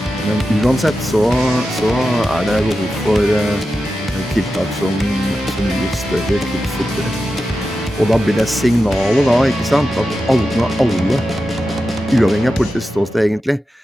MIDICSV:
0, 0, Header, 1, 5, 480
1, 0, Start_track
1, 0, Tempo, 460476
1, 1384, Time_signature, 4, 2, 24, 8
1, 5704, Tempo, 476190
1, 7624, Tempo, 515907
1, 9064, Tempo, 540054
1, 13044, End_track
2, 0, Start_track
2, 0, Title_t, "Lead electric guitar"
2, 0, Program_c, 0, 29
2, 0, Note_on_c, 0, 62, 80
2, 629, Note_off_c, 0, 62, 0
2, 1376, Note_on_c, 0, 64, 112
2, 1751, Note_off_c, 0, 64, 0
2, 1758, Note_on_c, 0, 66, 104
2, 2087, Note_off_c, 0, 66, 0
2, 2148, Note_on_c, 0, 64, 116
2, 2574, Note_off_c, 0, 64, 0
2, 2599, Note_on_c, 0, 61, 95
2, 3067, Note_on_c, 0, 59, 89
2, 3086, Note_off_c, 0, 61, 0
2, 3289, Note_off_c, 0, 59, 0
2, 3335, Note_on_c, 0, 57, 85
2, 3997, Note_off_c, 0, 57, 0
2, 5224, Note_on_c, 0, 60, 108
2, 5559, Note_off_c, 0, 60, 0
2, 5574, Note_on_c, 0, 60, 102
2, 5940, Note_on_c, 0, 64, 113
2, 5944, Note_off_c, 0, 60, 0
2, 6158, Note_off_c, 0, 64, 0
2, 6173, Note_on_c, 0, 64, 110
2, 6504, Note_off_c, 0, 64, 0
2, 6533, Note_on_c, 0, 60, 102
2, 6877, Note_off_c, 0, 60, 0
2, 6881, Note_on_c, 0, 59, 101
2, 7110, Note_off_c, 0, 59, 0
2, 7146, Note_on_c, 0, 57, 91
2, 8785, Note_off_c, 0, 57, 0
2, 9072, Note_on_c, 0, 61, 91
2, 12367, Note_off_c, 0, 61, 0
2, 13044, End_track
3, 0, Start_track
3, 0, Title_t, "Overdriven electric guitar"
3, 0, Program_c, 1, 29
3, 0, Note_on_c, 1, 43, 84
3, 0, Note_on_c, 1, 50, 85
3, 0, Note_on_c, 1, 55, 101
3, 1122, Note_off_c, 1, 43, 0
3, 1131, Note_off_c, 1, 50, 0
3, 1138, Note_off_c, 1, 55, 0
3, 1365, Note_on_c, 1, 45, 98
3, 1380, Note_on_c, 1, 52, 96
3, 1392, Note_on_c, 1, 57, 104
3, 2071, Note_off_c, 1, 57, 0
3, 2076, Note_on_c, 1, 57, 86
3, 2080, Note_off_c, 1, 45, 0
3, 2082, Note_off_c, 1, 52, 0
3, 2094, Note_on_c, 1, 52, 85
3, 2104, Note_on_c, 1, 45, 70
3, 3275, Note_off_c, 1, 57, 0
3, 3276, Note_off_c, 1, 45, 0
3, 3281, Note_on_c, 1, 50, 99
3, 3285, Note_off_c, 1, 52, 0
3, 3296, Note_on_c, 1, 57, 100
3, 3312, Note_on_c, 1, 62, 108
3, 3988, Note_off_c, 1, 62, 0
3, 3998, Note_off_c, 1, 50, 0
3, 4001, Note_on_c, 1, 62, 92
3, 4006, Note_off_c, 1, 57, 0
3, 4018, Note_on_c, 1, 57, 90
3, 4032, Note_on_c, 1, 50, 68
3, 5197, Note_off_c, 1, 62, 0
3, 5199, Note_off_c, 1, 50, 0
3, 5203, Note_on_c, 1, 48, 93
3, 5206, Note_off_c, 1, 57, 0
3, 5220, Note_on_c, 1, 55, 95
3, 5235, Note_on_c, 1, 60, 108
3, 5914, Note_off_c, 1, 48, 0
3, 5920, Note_off_c, 1, 60, 0
3, 5932, Note_on_c, 1, 60, 89
3, 5943, Note_off_c, 1, 55, 0
3, 5947, Note_on_c, 1, 55, 76
3, 5959, Note_on_c, 1, 48, 76
3, 6871, Note_off_c, 1, 60, 0
3, 6876, Note_on_c, 1, 43, 99
3, 6878, Note_off_c, 1, 55, 0
3, 6884, Note_off_c, 1, 48, 0
3, 6892, Note_on_c, 1, 50, 110
3, 6902, Note_on_c, 1, 55, 108
3, 7603, Note_off_c, 1, 43, 0
3, 7611, Note_off_c, 1, 50, 0
3, 7614, Note_on_c, 1, 43, 81
3, 7616, Note_off_c, 1, 55, 0
3, 7631, Note_on_c, 1, 50, 87
3, 7637, Note_on_c, 1, 55, 89
3, 8796, Note_off_c, 1, 43, 0
3, 8804, Note_off_c, 1, 50, 0
3, 8806, Note_off_c, 1, 55, 0
3, 9049, Note_on_c, 1, 45, 102
3, 9072, Note_on_c, 1, 52, 108
3, 9085, Note_on_c, 1, 57, 109
3, 12391, Note_off_c, 1, 45, 0
3, 12402, Note_off_c, 1, 52, 0
3, 12409, Note_off_c, 1, 57, 0
3, 13044, End_track
4, 0, Start_track
4, 0, Title_t, "Picked electric bass"
4, 0, Program_c, 2, 34
4, 0, Note_on_c, 2, 35, 90
4, 181, Note_off_c, 2, 35, 0
4, 193, Note_on_c, 2, 40, 93
4, 413, Note_off_c, 2, 40, 0
4, 419, Note_on_c, 2, 45, 98
4, 887, Note_off_c, 2, 45, 0
4, 908, Note_on_c, 2, 35, 101
4, 1139, Note_off_c, 2, 35, 0
4, 1144, Note_on_c, 2, 35, 100
4, 1374, Note_off_c, 2, 35, 0
4, 1380, Note_on_c, 2, 33, 96
4, 1609, Note_off_c, 2, 33, 0
4, 1615, Note_on_c, 2, 33, 90
4, 1852, Note_off_c, 2, 33, 0
4, 1857, Note_on_c, 2, 33, 92
4, 2093, Note_off_c, 2, 33, 0
4, 2108, Note_on_c, 2, 33, 95
4, 2326, Note_off_c, 2, 33, 0
4, 2333, Note_on_c, 2, 33, 101
4, 2571, Note_off_c, 2, 33, 0
4, 2576, Note_on_c, 2, 33, 91
4, 2802, Note_off_c, 2, 33, 0
4, 2808, Note_on_c, 2, 33, 109
4, 3040, Note_off_c, 2, 33, 0
4, 3046, Note_on_c, 2, 37, 94
4, 3287, Note_off_c, 2, 37, 0
4, 3294, Note_on_c, 2, 38, 106
4, 3764, Note_off_c, 2, 38, 0
4, 3769, Note_on_c, 2, 38, 87
4, 4008, Note_off_c, 2, 38, 0
4, 4019, Note_on_c, 2, 43, 97
4, 4254, Note_off_c, 2, 43, 0
4, 4259, Note_on_c, 2, 47, 100
4, 4726, Note_off_c, 2, 47, 0
4, 4742, Note_on_c, 2, 38, 103
4, 4969, Note_off_c, 2, 38, 0
4, 4975, Note_on_c, 2, 38, 100
4, 5211, Note_off_c, 2, 38, 0
4, 5216, Note_on_c, 2, 36, 103
4, 5444, Note_off_c, 2, 36, 0
4, 5451, Note_on_c, 2, 36, 90
4, 5684, Note_off_c, 2, 36, 0
4, 5690, Note_on_c, 2, 36, 96
4, 5915, Note_off_c, 2, 36, 0
4, 5921, Note_on_c, 2, 36, 99
4, 6157, Note_off_c, 2, 36, 0
4, 6167, Note_on_c, 2, 36, 102
4, 6399, Note_off_c, 2, 36, 0
4, 6411, Note_on_c, 2, 36, 95
4, 6634, Note_off_c, 2, 36, 0
4, 6640, Note_on_c, 2, 36, 103
4, 6877, Note_off_c, 2, 36, 0
4, 6888, Note_on_c, 2, 35, 94
4, 7123, Note_off_c, 2, 35, 0
4, 7134, Note_on_c, 2, 35, 94
4, 7610, Note_off_c, 2, 35, 0
4, 7630, Note_on_c, 2, 35, 92
4, 7851, Note_off_c, 2, 35, 0
4, 7860, Note_on_c, 2, 40, 94
4, 8078, Note_off_c, 2, 40, 0
4, 8083, Note_on_c, 2, 45, 100
4, 8551, Note_off_c, 2, 45, 0
4, 8565, Note_on_c, 2, 35, 108
4, 8805, Note_off_c, 2, 35, 0
4, 8817, Note_on_c, 2, 35, 96
4, 9058, Note_off_c, 2, 35, 0
4, 9065, Note_on_c, 2, 33, 103
4, 12363, Note_off_c, 2, 33, 0
4, 13044, End_track
5, 0, Start_track
5, 0, Title_t, "Drums"
5, 63, Note_on_c, 9, 36, 88
5, 167, Note_off_c, 9, 36, 0
5, 186, Note_on_c, 9, 46, 71
5, 291, Note_off_c, 9, 46, 0
5, 421, Note_on_c, 9, 36, 127
5, 421, Note_on_c, 9, 46, 91
5, 525, Note_off_c, 9, 36, 0
5, 525, Note_off_c, 9, 46, 0
5, 661, Note_on_c, 9, 36, 84
5, 661, Note_on_c, 9, 46, 65
5, 765, Note_off_c, 9, 36, 0
5, 765, Note_off_c, 9, 46, 0
5, 795, Note_on_c, 9, 38, 34
5, 899, Note_off_c, 9, 38, 0
5, 907, Note_on_c, 9, 46, 92
5, 918, Note_on_c, 9, 38, 115
5, 1011, Note_off_c, 9, 46, 0
5, 1023, Note_off_c, 9, 38, 0
5, 1143, Note_on_c, 9, 46, 68
5, 1247, Note_off_c, 9, 46, 0
5, 1274, Note_on_c, 9, 38, 38
5, 1377, Note_on_c, 9, 49, 115
5, 1379, Note_off_c, 9, 38, 0
5, 1379, Note_on_c, 9, 36, 126
5, 1482, Note_off_c, 9, 49, 0
5, 1484, Note_off_c, 9, 36, 0
5, 1617, Note_on_c, 9, 46, 65
5, 1721, Note_off_c, 9, 46, 0
5, 1743, Note_on_c, 9, 38, 36
5, 1846, Note_on_c, 9, 46, 92
5, 1847, Note_off_c, 9, 38, 0
5, 1857, Note_on_c, 9, 38, 115
5, 1950, Note_off_c, 9, 46, 0
5, 1961, Note_off_c, 9, 38, 0
5, 1976, Note_on_c, 9, 36, 91
5, 2080, Note_off_c, 9, 36, 0
5, 2099, Note_on_c, 9, 46, 71
5, 2203, Note_off_c, 9, 46, 0
5, 2331, Note_on_c, 9, 46, 94
5, 2336, Note_on_c, 9, 36, 117
5, 2436, Note_off_c, 9, 46, 0
5, 2440, Note_off_c, 9, 36, 0
5, 2580, Note_on_c, 9, 46, 70
5, 2684, Note_off_c, 9, 46, 0
5, 2697, Note_on_c, 9, 36, 76
5, 2801, Note_off_c, 9, 36, 0
5, 2821, Note_on_c, 9, 46, 98
5, 2832, Note_on_c, 9, 38, 126
5, 2925, Note_off_c, 9, 46, 0
5, 2937, Note_off_c, 9, 38, 0
5, 3050, Note_on_c, 9, 46, 74
5, 3154, Note_off_c, 9, 46, 0
5, 3181, Note_on_c, 9, 38, 36
5, 3285, Note_off_c, 9, 38, 0
5, 3291, Note_on_c, 9, 46, 96
5, 3293, Note_on_c, 9, 36, 127
5, 3395, Note_off_c, 9, 46, 0
5, 3398, Note_off_c, 9, 36, 0
5, 3532, Note_on_c, 9, 46, 76
5, 3637, Note_off_c, 9, 46, 0
5, 3765, Note_on_c, 9, 46, 100
5, 3776, Note_on_c, 9, 38, 121
5, 3869, Note_off_c, 9, 46, 0
5, 3880, Note_off_c, 9, 38, 0
5, 3893, Note_on_c, 9, 36, 84
5, 3998, Note_off_c, 9, 36, 0
5, 4015, Note_on_c, 9, 46, 77
5, 4119, Note_off_c, 9, 46, 0
5, 4256, Note_on_c, 9, 36, 121
5, 4258, Note_on_c, 9, 46, 98
5, 4360, Note_off_c, 9, 36, 0
5, 4362, Note_off_c, 9, 46, 0
5, 4491, Note_on_c, 9, 46, 73
5, 4494, Note_on_c, 9, 36, 82
5, 4596, Note_off_c, 9, 46, 0
5, 4598, Note_off_c, 9, 36, 0
5, 4628, Note_on_c, 9, 38, 36
5, 4731, Note_on_c, 9, 46, 91
5, 4732, Note_off_c, 9, 38, 0
5, 4742, Note_on_c, 9, 38, 127
5, 4835, Note_off_c, 9, 46, 0
5, 4847, Note_off_c, 9, 38, 0
5, 4976, Note_on_c, 9, 46, 72
5, 5081, Note_off_c, 9, 46, 0
5, 5100, Note_on_c, 9, 38, 37
5, 5204, Note_off_c, 9, 38, 0
5, 5214, Note_on_c, 9, 46, 95
5, 5216, Note_on_c, 9, 36, 127
5, 5318, Note_off_c, 9, 46, 0
5, 5320, Note_off_c, 9, 36, 0
5, 5452, Note_on_c, 9, 46, 70
5, 5556, Note_off_c, 9, 46, 0
5, 5702, Note_on_c, 9, 46, 91
5, 5713, Note_on_c, 9, 38, 119
5, 5803, Note_off_c, 9, 46, 0
5, 5814, Note_off_c, 9, 38, 0
5, 5814, Note_on_c, 9, 36, 88
5, 5915, Note_off_c, 9, 36, 0
5, 5933, Note_on_c, 9, 46, 69
5, 6034, Note_off_c, 9, 46, 0
5, 6166, Note_on_c, 9, 46, 90
5, 6168, Note_on_c, 9, 36, 117
5, 6267, Note_off_c, 9, 46, 0
5, 6269, Note_off_c, 9, 36, 0
5, 6407, Note_on_c, 9, 46, 67
5, 6508, Note_off_c, 9, 46, 0
5, 6526, Note_on_c, 9, 36, 74
5, 6537, Note_on_c, 9, 38, 33
5, 6627, Note_off_c, 9, 36, 0
5, 6637, Note_off_c, 9, 38, 0
5, 6650, Note_on_c, 9, 46, 94
5, 6661, Note_on_c, 9, 38, 116
5, 6751, Note_off_c, 9, 46, 0
5, 6762, Note_off_c, 9, 38, 0
5, 6886, Note_on_c, 9, 36, 112
5, 6887, Note_on_c, 9, 46, 70
5, 6987, Note_off_c, 9, 36, 0
5, 6988, Note_off_c, 9, 46, 0
5, 7030, Note_on_c, 9, 38, 36
5, 7130, Note_off_c, 9, 38, 0
5, 7130, Note_on_c, 9, 46, 96
5, 7231, Note_off_c, 9, 46, 0
5, 7375, Note_on_c, 9, 46, 77
5, 7476, Note_off_c, 9, 46, 0
5, 7619, Note_on_c, 9, 46, 95
5, 7630, Note_on_c, 9, 38, 117
5, 7712, Note_off_c, 9, 46, 0
5, 7723, Note_off_c, 9, 38, 0
5, 7735, Note_on_c, 9, 36, 85
5, 7828, Note_off_c, 9, 36, 0
5, 7846, Note_on_c, 9, 46, 78
5, 7939, Note_off_c, 9, 46, 0
5, 8079, Note_on_c, 9, 46, 97
5, 8085, Note_on_c, 9, 36, 123
5, 8172, Note_off_c, 9, 46, 0
5, 8178, Note_off_c, 9, 36, 0
5, 8321, Note_on_c, 9, 46, 71
5, 8324, Note_on_c, 9, 36, 84
5, 8414, Note_off_c, 9, 46, 0
5, 8417, Note_off_c, 9, 36, 0
5, 8455, Note_on_c, 9, 38, 35
5, 8548, Note_off_c, 9, 38, 0
5, 8563, Note_on_c, 9, 46, 101
5, 8573, Note_on_c, 9, 38, 119
5, 8656, Note_off_c, 9, 46, 0
5, 8666, Note_off_c, 9, 38, 0
5, 8813, Note_on_c, 9, 46, 73
5, 8907, Note_off_c, 9, 46, 0
5, 9063, Note_on_c, 9, 36, 115
5, 9063, Note_on_c, 9, 57, 103
5, 9152, Note_off_c, 9, 36, 0
5, 9152, Note_off_c, 9, 57, 0
5, 9304, Note_on_c, 9, 43, 50
5, 9393, Note_off_c, 9, 43, 0
5, 9404, Note_on_c, 9, 38, 52
5, 9480, Note_on_c, 9, 43, 55
5, 9493, Note_off_c, 9, 38, 0
5, 9569, Note_off_c, 9, 43, 0
5, 9579, Note_on_c, 9, 38, 52
5, 9659, Note_on_c, 9, 43, 56
5, 9668, Note_off_c, 9, 38, 0
5, 9748, Note_off_c, 9, 43, 0
5, 9761, Note_on_c, 9, 38, 60
5, 9844, Note_on_c, 9, 43, 61
5, 9850, Note_off_c, 9, 38, 0
5, 9933, Note_off_c, 9, 43, 0
5, 9944, Note_on_c, 9, 38, 62
5, 10014, Note_on_c, 9, 43, 60
5, 10033, Note_off_c, 9, 38, 0
5, 10103, Note_off_c, 9, 43, 0
5, 10111, Note_on_c, 9, 38, 69
5, 10190, Note_on_c, 9, 43, 65
5, 10200, Note_off_c, 9, 38, 0
5, 10279, Note_off_c, 9, 43, 0
5, 10290, Note_on_c, 9, 38, 63
5, 10365, Note_on_c, 9, 43, 64
5, 10378, Note_off_c, 9, 38, 0
5, 10454, Note_off_c, 9, 43, 0
5, 10468, Note_on_c, 9, 38, 67
5, 10550, Note_on_c, 9, 43, 73
5, 10557, Note_off_c, 9, 38, 0
5, 10639, Note_off_c, 9, 43, 0
5, 10640, Note_on_c, 9, 38, 72
5, 10721, Note_on_c, 9, 43, 81
5, 10729, Note_off_c, 9, 38, 0
5, 10810, Note_off_c, 9, 43, 0
5, 10815, Note_on_c, 9, 38, 76
5, 10897, Note_on_c, 9, 43, 82
5, 10904, Note_off_c, 9, 38, 0
5, 10986, Note_off_c, 9, 43, 0
5, 10998, Note_on_c, 9, 38, 85
5, 11071, Note_on_c, 9, 43, 84
5, 11087, Note_off_c, 9, 38, 0
5, 11160, Note_off_c, 9, 43, 0
5, 11169, Note_on_c, 9, 38, 87
5, 11245, Note_on_c, 9, 43, 88
5, 11258, Note_off_c, 9, 38, 0
5, 11334, Note_off_c, 9, 43, 0
5, 11344, Note_on_c, 9, 38, 90
5, 11423, Note_on_c, 9, 43, 90
5, 11433, Note_off_c, 9, 38, 0
5, 11512, Note_off_c, 9, 43, 0
5, 11521, Note_on_c, 9, 38, 84
5, 11601, Note_on_c, 9, 43, 96
5, 11610, Note_off_c, 9, 38, 0
5, 11690, Note_off_c, 9, 43, 0
5, 11698, Note_on_c, 9, 38, 103
5, 11773, Note_on_c, 9, 43, 93
5, 11787, Note_off_c, 9, 38, 0
5, 11862, Note_off_c, 9, 43, 0
5, 11872, Note_on_c, 9, 38, 97
5, 11953, Note_on_c, 9, 43, 96
5, 11961, Note_off_c, 9, 38, 0
5, 12042, Note_off_c, 9, 43, 0
5, 12047, Note_on_c, 9, 38, 101
5, 12136, Note_off_c, 9, 38, 0
5, 12294, Note_on_c, 9, 57, 104
5, 12299, Note_on_c, 9, 36, 117
5, 12383, Note_off_c, 9, 57, 0
5, 12388, Note_off_c, 9, 36, 0
5, 13044, End_track
0, 0, End_of_file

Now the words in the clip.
men uansett så, så, er det behov for eh, tiltak som, som, gir større kutt fortere. Og da blir det signalet da, ikke sant, at alle, når alle, uavhengig av politisk ståsted egentlig,